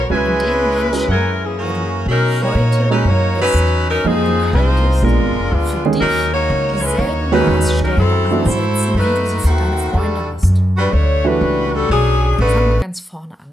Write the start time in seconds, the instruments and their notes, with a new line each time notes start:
0.10 upright bass C#2, upright piano G#3 C#4 F#4 B4, trumpet section B4 C#5 E5 G#5
0.14 saxophone section G#3 C#4 E4 B4
0.92 upright piano G#3 C#4 F#4 A#4
1.08 upright bass F#2, saxophone section G#3 C#4 E4 A#4, trumpet section A#4 E5 F#5 G#5
1.45 saxophone section E3 A#3 C#4 G#4
1.58 saxophone section E3 A#3 C#4 F#4
2.06 upright bass B2, saxophone section F#3 C#4 D#4 A#4
2.41 saxophone section A#3 D#4 F#4 C#5
2.55 upright bass A#2
2.90 saxophone section F#3 C#4 D#4 B4, upright piano G#3 C#4 F#4 A#4
3.04 upright bass F#2, saxophone section A#3 D#4 F#4 C#5
3.42 saxophone section F#3 C#4 D#4 B4
3.54 upright bass E2
3.89 saxophone section F#3 C#4 D#4 A#4
4.04 upright bass F2, upright piano F3 A#3 D#4 G#4, saxophone section F3 C4 D#4 G#4
4.53 upright bass C2, saxophone section G#3 D#4 F4 C5
5.03 upright bass A#1, saxophone section G#3 D4 F4 A#4, upright piano G#3 B3 D4 F4
5.20 upright bass G#1
5.36 upright bass F1
5.52 upright bass D2, saxophone section G#3 B3 D4 F4
5.85 upright piano D#3 G#3 C#4 G#4
6.00 upright bass D#2, saxophone section F#3 C#4 D#4 A#4
6.33 saxophone section A#3 D#4 F#4 C#5
6.50 upright bass C#2
6.82 saxophone section G#3 C#4 E4 B4
6.97 upright bass D#2, saxophone section A#3 D#4 F#4 C#5
7.32 upright piano D#3 G#3 C#4 F#4, saxophone section F#3 C#4 D#4 B4
7.47 upright bass E2
7.65 upright bass D#2
7.81 upright bass C#2, saxophone section F#3 C#4 D#4 A#4
7.97 upright bass F#2, saxophone section F#3 C4 E4 A4
8.30 upright piano E3 A3 D4 F#4
8.46 upright bass G#2, saxophone section E4 F#4 A4 C5
8.94 upright bass F#2, saxophone section A3 D#4 F#4 B4
9.44 upright bass D#2, saxophone section D#3 A3 C4 F#4
9.94 upright bass E2, saxophone section G3 D4 F#4 A4
10.43 upright bass F#2
10.77 saxophone section G3 D4 F#4 B4
10.93 upright bass D2, saxophone section A3 D4 F#4 C#5
11.24 upright piano E3 A3 D4 F#4, saxophone section G3 D4 F#4 B4
11.41 upright bass C#2
11.74 saxophone section G3 D4 F#4 A4
11.89 upright bass B1, saxophone section F#3 C#4 D4 G#4
12.38 upright bass A1, saxophone section A3 D4 F#4 B4